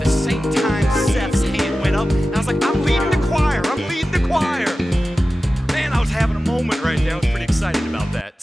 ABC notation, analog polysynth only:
X:1
M:4/4
L:1/16
Q:1/4=117
K:Fdor
V:1 name="Analog polysynth"
z4 [CAc] z [CAc]2 z8 | z4 [FGB] z [FGB]3 z6 z | z16 | z16 |]